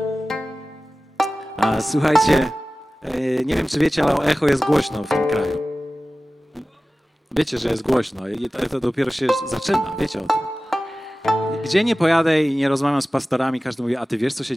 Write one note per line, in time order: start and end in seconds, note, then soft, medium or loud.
0.00 1.74 A2 soft
0.00 1.27 D#3 soft
0.00 1.75 A3 soft
0.00 1.17 A4 medium
0.30 2.21 C4 soft
1.20 1.61 G4 medium
1.63 2.14 G4 medium
2.15 4.58 A4 medium
4.62 5.08 G4 medium
5.11 8.08 D3 medium
5.11 5.45 C4 medium
5.45 5.66 C#4 medium
5.66 6.97 D4 medium
9.29 9.68 C5 medium
9.74 10.24 A4 medium
10.30 10.68 A4 medium
10.73 11.23 G4 medium
11.24 12.30 A2 soft
11.24 12.30 A4 medium